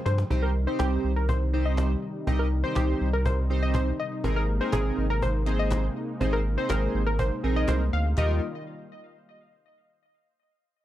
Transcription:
Already playing: analog synth pad C3 F3 G#3 G5
0.06 sub bass G2, synth pluck C5, cajon slap
0.18 cajon slap
0.30 sub bass C2, analog synth pad C3 D#3 G3 D#4, analog polysynth C4 D#4 G4 C5, cajon bass
0.43 synth pluck A#4
0.55 cajon slap
0.67 analog polysynth C4 D#4 G4 C5, synth pluck C5
0.79 sub bass C2, synth pluck G4, cajon bass, cajon slap
0.92 cajon slap
1.04 sub bass C2, cajon slap
1.16 synth pluck A#4, cajon slap
1.29 synth pluck C5, cajon bass
1.41 cajon slap
1.53 analog polysynth C4 D#4 G4 C5, cajon slap
1.65 synth pluck D#5
1.77 cajon bass, cajon slap
1.91 cajon slap
2.03 cajon slap
2.15 cajon slap
2.27 sub bass C2, analog polysynth C4 D#4 G4 D#5, cajon bass
2.39 synth pluck A#4
2.64 analog polysynth C4 D#4 G4 C5, synth pluck C5
2.75 sub bass C2, synth pluck G4, cajon bass, cajon slap
2.89 cajon slap
3.01 sub bass C2, cajon slap
3.13 synth pluck A#4, cajon slap
3.25 synth pluck C5, cajon bass
3.38 cajon slap
3.50 analog polysynth C4 D#4 G4 C5
3.62 synth pluck D#5, cajon slap
3.74 synth pluck C5, cajon bass, cajon slap
3.87 cajon slap
3.99 synth pluck D#5, cajon slap
4.12 cajon slap
4.24 sub bass G#1, analog synth pad G#3 A#3, analog polysynth C4 D#4 G#4 A#4, cajon bass
4.36 synth pluck A#4, cajon slap
4.61 analog polysynth C4 D#4 G#4 A#4, synth pluck C5
4.72 sub bass G#1, synth pluck G#4, cajon bass, cajon slap, clap
4.86 cajon slap
4.98 sub bass G#1, cajon slap
5.10 synth pluck A#4, cajon slap
5.22 synth pluck C5, cajon bass
5.35 cajon slap
5.47 analog polysynth C4 D#4 G#4 C5, cajon slap, clap
5.59 synth pluck D#5
5.71 cajon bass, cajon slap, clap
5.84 cajon slap
5.96 cajon slap
6.09 cajon slap
6.20 sub bass G#1, analog polysynth C4 D#4 G#4 C5, cajon bass
6.33 synth pluck A#4, cajon slap
6.46 cajon slap
6.57 analog polysynth C4 D#4 G#4 C5, synth pluck C5
6.69 sub bass G#1, synth pluck A#4, cajon bass, cajon slap, clap
6.82 cajon slap
6.94 sub bass G#1
7.07 synth pluck A#4, cajon slap
7.19 synth pluck C5, cajon bass
7.31 cajon slap
7.43 sub bass A#1, analog polysynth C4 D#4 G#4 A#4, cajon slap
7.56 synth pluck D#5
7.68 sub bass C2, synth pluck C5, cajon bass, cajon slap, clap
7.81 cajon slap
7.93 sub bass D2, synth pluck F5, cajon slap
8.05 cajon slap
8.17 sub bass D#2, analog synth pad D#3 G3 A#3 F4, analog polysynth D#4 F4 G4 A#4, synth pluck D#5, cajon bass, clap

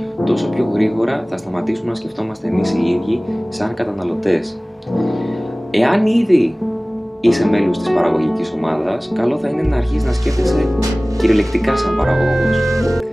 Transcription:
0.18 grand piano A#2 F3 G#3 C4
0.23 grand piano C#4 D#4
2.52 grand piano F#2 F#3
2.58 grand piano G#3 A#3
2.63 grand piano E4
4.86 grand piano B2 F#3
4.91 grand piano A#3 C#4
4.95 grand piano D#4 F4
7.26 grand piano F2 F3 A3 C#4 D#4 G#4
9.63 upright bass A#1, brush sweep
10.43 grand piano F3 A#3 C4 C#4
10.48 grand piano G#4
10.82 brush sweep, snare, hi-hat pedal
11.67 clarinet G#4
12.00 upright bass F1, clarinet C5, brush sweep
12.80 grand piano A#3 C4 F4, clarinet A#4

